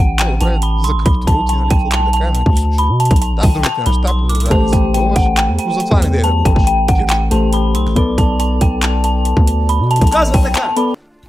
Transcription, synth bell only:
0.00 0.17 F#5 medium
0.19 0.38 G5 medium
0.41 0.60 A5 medium
0.63 0.82 B5 medium
0.84 1.03 C6 medium
1.05 1.25 B5 medium
1.27 1.46 A5 medium
1.49 1.68 A5 medium
1.71 1.90 G5 medium
1.92 2.11 A5 medium
2.14 2.74 A5 medium
2.78 2.97 B5 medium
3.00 3.19 A5 medium
3.22 3.41 A5 medium
3.43 3.62 G5 medium
3.65 3.84 A5 loud
3.86 4.05 B5 medium
4.08 4.27 C6 medium
4.29 4.48 D6 medium
4.51 4.70 A5 medium
4.73 4.92 G5 medium
4.94 5.13 G5 medium
5.16 5.35 F#5 medium
5.37 5.56 G5 medium
5.59 6.20 G5 medium
6.24 6.43 A5 medium
6.45 6.64 G5 medium
6.67 6.86 G5 medium
6.88 7.07 F#5 medium
7.10 7.29 G5 medium
7.31 7.50 A5 medium
7.53 7.72 B5 medium
7.75 7.94 C6 medium
7.96 8.15 B5 medium
8.18 8.37 A5 medium
8.40 8.59 A5 medium
8.61 8.80 G5 medium
8.83 9.02 A5 medium
9.04 9.65 A5 medium
9.69 9.88 B5 medium
9.91 10.10 A5 medium
10.12 10.31 A5 medium
10.34 10.53 G5 medium
10.55 10.74 A5 medium
10.77 10.95 B5 medium

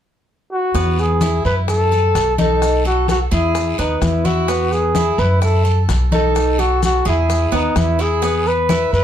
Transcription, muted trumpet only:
0.52 1.01 F#4 loud
1.00 1.45 G#4 medium
1.45 1.56 B4 medium
1.69 2.35 A4 loud
2.40 2.83 A4 loud
2.86 3.08 F#4 medium
3.10 3.20 F#4 medium
3.32 3.76 E4 medium
3.79 4.03 D#4 medium
4.02 4.26 E4 medium
4.25 4.73 F#4 medium
4.72 5.20 G#4 loud
5.19 5.42 B4 medium
5.42 5.82 A4 medium
6.13 6.61 A4 medium
6.59 6.83 F#4 medium
6.84 7.05 F#4 medium
7.08 7.56 E4 medium
7.54 7.78 D#4 medium
7.76 8.03 E4 medium
8.01 8.49 G#4 medium
8.47 8.93 B4 loud
8.94 9.03 B4 loud

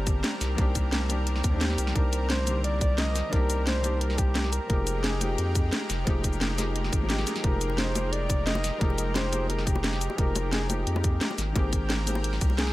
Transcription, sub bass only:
0.00 0.23 G1 loud
0.41 0.57 C2 loud
0.58 1.43 C2 loud
1.44 1.77 D#2 loud
1.78 1.94 C2 medium
1.96 3.23 C2 loud
3.33 4.60 C2 loud
4.70 5.37 F1 loud
5.38 5.71 F2 loud
5.90 6.05 F1 loud
6.07 6.91 F1 loud
6.93 7.25 G#1 loud
7.44 8.71 F1 loud
8.81 10.08 F1 loud
10.18 10.86 F1 loud
10.87 11.20 F2 loud
11.38 11.54 G#1 loud
11.56 12.40 G#1 loud
12.41 12.73 C2 loud

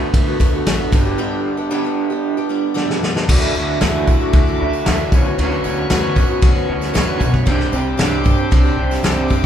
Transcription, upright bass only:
0.14 0.35 D2 loud
0.40 0.61 D2 medium
0.66 0.87 A1 medium
0.93 1.14 G1 medium
3.29 3.51 D2 medium
3.55 3.77 D2 medium
3.82 4.03 D2 medium
4.08 4.29 A2 medium
4.33 4.55 D2 loud
4.61 4.82 D2 medium
4.87 5.09 D2 medium
5.12 5.34 D2 medium
5.39 5.60 D2 loud
5.65 5.86 D2 medium
5.90 6.12 D2 loud
6.17 6.38 A2 medium
6.42 6.64 D2 medium
6.69 6.91 D2 medium
6.96 7.17 D2 medium
7.21 7.43 B1 medium
7.47 7.69 C2 medium
7.73 7.95 C2 medium
7.99 8.21 C2 loud
8.26 8.48 G2 medium
8.52 8.74 C2 medium
8.77 8.99 C2 medium
9.03 9.25 C2 medium
9.31 9.46 F#1 medium

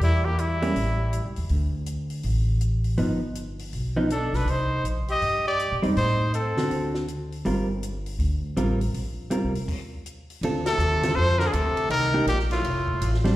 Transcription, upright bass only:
0.00 0.71 E2 medium
0.75 1.21 A1 medium
1.25 1.37 C#2 medium
1.38 1.49 D#2 medium
1.50 2.21 D2 medium
2.24 2.95 A1 medium
2.99 3.69 G1 medium
3.73 4.30 B1 medium
4.33 4.44 B1 medium
4.45 4.81 C2 medium
4.84 5.19 A#1 medium
5.22 5.68 G2 medium
5.72 5.83 A#2 medium
5.85 5.96 E2 medium
5.97 6.54 A2 medium
6.57 muted upright bass stroke soft
6.71 7.42 D2 medium
7.45 8.16 G1 medium
8.19 8.54 D2 medium
8.56 8.91 A1 medium
8.94 9.40 A#1 medium
9.44 9.55 C2 medium
9.56 9.68 D2 medium
10.41 10.78 D2 medium
10.78 11.15 D#2 medium
11.17 11.53 F2 medium
11.54 11.89 D2 medium
11.89 12.26 C2 medium
12.26 12.62 A#1 medium
12.62 12.99 F1 medium
13.01 13.36 A1 medium

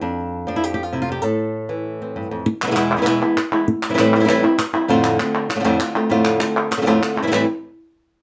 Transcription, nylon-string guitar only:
0.01 1.22 F2 medium
0.01 0.47 D4 medium
0.47 1.21 F3 medium
0.47 0.86 D4 medium
0.56 0.64 E4 medium
0.64 0.73 G4 medium
0.74 0.83 G4 medium
0.83 0.93 F4 loud
0.93 1.21 C3 medium
0.93 1.01 E4 loud
1.02 1.11 F4 medium
1.09 1.22 D4 medium
1.09 1.22 G4 medium
1.22 2.45 A2 medium
1.22 2.44 A4 loud
1.69 2.43 E3 medium
2.02 2.44 C4 soft
2.16 2.31 G2 medium
2.31 2.46 F2 medium
2.46 muted nylon-string guitar stroke medium
2.62 2.65 B2 medium
2.62 2.66 E3 medium
2.62 2.66 G#3 medium
2.62 2.66 B3 medium
2.62 2.67 E4 medium
2.66 2.70 B2 medium
2.66 2.70 E3 medium
2.66 2.71 G#3 medium
2.66 2.71 B3 medium
2.66 2.71 E4 medium
2.71 2.75 B2 medium
2.71 2.75 E3 medium
2.71 2.75 G#3 medium
2.71 2.75 B3 medium
2.71 2.76 E4 medium
2.75 3.05 E2 medium
2.75 2.95 B2 medium
2.75 2.96 E3 medium
2.75 2.97 G#3 loud
2.75 2.97 B3 loud
2.75 2.97 E4 loud
2.97 3.01 B2 medium
2.97 3.01 E3 medium
2.97 3.01 G#3 medium
2.97 3.01 B3 medium
2.97 3.02 E4 medium
3.02 3.05 B2 medium
3.02 3.05 E3 medium
3.02 3.06 G#3 medium
3.02 3.06 B3 medium
3.02 3.06 E4 medium
3.06 3.21 E2 loud
3.06 3.21 B2 loud
3.06 3.21 E3 loud
3.06 3.21 G#3 medium
3.06 3.21 B3 loud
3.06 3.20 E4 loud
3.21 3.36 E3 soft
3.21 3.36 G#3 medium
3.21 3.36 B3 medium
3.21 3.36 E4 medium
3.37 muted nylon-string guitar stroke medium
3.52 3.67 E3 soft
3.52 3.67 G#3 medium
3.52 3.67 B3 soft
3.52 3.66 E4 medium
3.68 muted nylon-string guitar stroke medium
3.90 3.93 E3 medium
3.90 3.93 G3 medium
3.90 3.94 C4 medium
3.90 3.94 E4 medium
3.94 3.98 E3 medium
3.94 3.98 G3 medium
3.94 3.98 C4 medium
3.94 3.98 E4 medium
3.98 4.28 A2 medium
3.98 4.14 E3 loud
3.98 4.15 G3 loud
3.98 4.15 C4 medium
3.98 4.15 E4 loud
4.16 4.19 E3 medium
4.16 4.19 G3 medium
4.16 4.19 C4 medium
4.16 4.20 E4 medium
4.20 4.23 E3 medium
4.20 4.24 G3 medium
4.20 4.24 C4 medium
4.20 4.25 E4 medium
4.24 4.28 E3 medium
4.24 4.28 G3 medium
4.24 4.29 C4 medium
4.24 4.29 E4 medium
4.29 4.43 A2 medium
4.29 4.43 E3 medium
4.29 4.43 G3 loud
4.29 4.43 C4 loud
4.29 4.42 E4 loud
4.43 4.58 G3 medium
4.43 4.58 C4 medium
4.43 4.58 E4 medium
4.58 muted nylon-string guitar stroke medium
4.73 4.89 G3 soft
4.73 4.88 C4 medium
4.73 4.88 E4 medium
4.88 5.18 F2 loud
4.88 5.18 A2 medium
4.88 5.19 D3 loud
4.88 5.19 A3 loud
4.88 5.18 C4 loud
4.88 5.18 F4 loud
5.19 5.49 D3 medium
5.19 5.49 A3 medium
5.19 5.49 C4 medium
5.19 5.49 F4 medium
5.49 muted nylon-string guitar stroke medium
5.55 5.59 A2 medium
5.55 5.59 D3 medium
5.55 5.59 A3 medium
5.55 5.59 C4 medium
5.55 5.60 F4 medium
5.60 5.63 A2 medium
5.60 5.64 D3 medium
5.60 5.63 A3 medium
5.60 5.64 C4 medium
5.60 5.64 F4 medium
5.64 5.79 F2 loud
5.64 5.79 A2 medium
5.64 5.78 D3 loud
5.64 5.79 A3 medium
5.64 5.79 C4 loud
5.64 5.80 F4 loud
5.79 5.94 D3 medium
5.79 5.95 A3 medium
5.79 5.95 C4 medium
5.79 5.94 F4 medium
5.95 6.09 D3 soft
5.95 6.10 A3 medium
5.95 6.10 C4 medium
5.95 6.10 F4 medium
6.09 6.40 F2 medium
6.09 6.40 A2 loud
6.09 6.40 D3 medium
6.09 6.40 A3 medium
6.09 6.40 C4 loud
6.09 6.39 F4 loud
6.40 6.70 D3 medium
6.40 6.71 A3 medium
6.40 6.70 C4 medium
6.40 6.70 F4 medium
6.71 muted nylon-string guitar stroke medium
6.77 6.81 A2 medium
6.77 6.81 D3 medium
6.77 6.81 A3 medium
6.77 6.81 C4 medium
6.77 6.82 F4 medium
6.82 6.86 A2 medium
6.82 6.86 D3 medium
6.82 6.86 A3 medium
6.82 6.86 C4 medium
6.82 6.86 F4 medium
6.86 7.01 F2 medium
6.86 7.01 A2 medium
6.86 7.00 D3 medium
6.86 7.00 A3 loud
6.86 7.01 C4 loud
6.86 7.01 F4 loud
7.01 7.16 D3 medium
7.01 7.16 A3 medium
7.01 7.16 C4 medium
7.01 7.15 F4 medium
7.16 7.22 D3 soft
7.16 7.22 A3 soft
7.16 7.22 C4 soft
7.16 7.23 F4 medium
7.22 7.26 E3 medium
7.22 7.26 G3 medium
7.22 7.27 C4 medium
7.22 7.27 E4 medium
7.27 7.30 E3 medium
7.27 7.31 G3 medium
7.27 7.31 C4 medium
7.27 7.31 E4 medium
7.32 7.44 A2 medium
7.32 7.44 E3 loud
7.32 7.44 G3 medium
7.32 7.44 C4 loud
7.32 7.44 E4 loud

